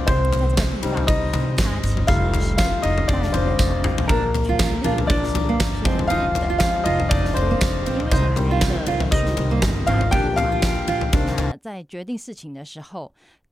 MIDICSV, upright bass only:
0, 0, Header, 1, 2, 480
1, 0, Start_track
1, 0, Key_signature, -3, "minor"
1, 0, Tempo, 502513
1, 72, Time_signature, 4, 2, 24, 8
1, 11001, End_track
2, 0, Start_track
2, 0, Title_t, "Upright bass"
2, 0, Program_c, 0, 32
2, 72, Note_on_c, 0, 36, 111
2, 655, Note_off_c, 0, 36, 0
2, 793, Note_on_c, 0, 36, 97
2, 989, Note_off_c, 0, 36, 0
2, 1035, Note_on_c, 0, 36, 95
2, 1230, Note_off_c, 0, 36, 0
2, 1271, Note_on_c, 0, 36, 102
2, 1468, Note_off_c, 0, 36, 0
2, 1513, Note_on_c, 0, 31, 92
2, 1709, Note_off_c, 0, 31, 0
2, 1752, Note_on_c, 0, 31, 97
2, 1949, Note_off_c, 0, 31, 0
2, 1990, Note_on_c, 0, 29, 104
2, 2574, Note_off_c, 0, 29, 0
2, 2705, Note_on_c, 0, 29, 92
2, 2904, Note_off_c, 0, 29, 0
2, 2952, Note_on_c, 0, 29, 104
2, 3148, Note_off_c, 0, 29, 0
2, 3189, Note_on_c, 0, 29, 90
2, 3387, Note_off_c, 0, 29, 0
2, 3431, Note_on_c, 0, 29, 87
2, 3628, Note_off_c, 0, 29, 0
2, 3668, Note_on_c, 0, 33, 91
2, 3866, Note_off_c, 0, 33, 0
2, 3909, Note_on_c, 0, 34, 108
2, 4493, Note_off_c, 0, 34, 0
2, 4626, Note_on_c, 0, 34, 98
2, 4825, Note_off_c, 0, 34, 0
2, 4870, Note_on_c, 0, 34, 95
2, 5067, Note_off_c, 0, 34, 0
2, 5104, Note_on_c, 0, 34, 91
2, 5304, Note_off_c, 0, 34, 0
2, 5352, Note_on_c, 0, 31, 98
2, 5591, Note_off_c, 0, 31, 0
2, 5591, Note_on_c, 0, 29, 105
2, 6291, Note_off_c, 0, 29, 0
2, 6547, Note_on_c, 0, 29, 95
2, 6745, Note_off_c, 0, 29, 0
2, 6792, Note_on_c, 0, 29, 103
2, 6988, Note_off_c, 0, 29, 0
2, 7027, Note_on_c, 0, 29, 92
2, 7225, Note_off_c, 0, 29, 0
2, 7273, Note_on_c, 0, 29, 90
2, 7469, Note_off_c, 0, 29, 0
2, 7509, Note_on_c, 0, 34, 96
2, 7707, Note_off_c, 0, 34, 0
2, 7750, Note_on_c, 0, 36, 111
2, 8334, Note_off_c, 0, 36, 0
2, 8471, Note_on_c, 0, 36, 95
2, 8668, Note_off_c, 0, 36, 0
2, 8711, Note_on_c, 0, 36, 104
2, 8908, Note_off_c, 0, 36, 0
2, 8951, Note_on_c, 0, 36, 96
2, 9148, Note_off_c, 0, 36, 0
2, 9193, Note_on_c, 0, 31, 102
2, 9389, Note_off_c, 0, 31, 0
2, 9431, Note_on_c, 0, 32, 97
2, 9628, Note_off_c, 0, 32, 0
2, 9672, Note_on_c, 0, 34, 107
2, 10256, Note_off_c, 0, 34, 0
2, 10393, Note_on_c, 0, 34, 93
2, 10590, Note_off_c, 0, 34, 0
2, 10634, Note_on_c, 0, 36, 99
2, 10831, Note_off_c, 0, 36, 0
2, 10870, Note_on_c, 0, 36, 94
2, 11001, Note_off_c, 0, 36, 0
2, 11001, End_track
0, 0, End_of_file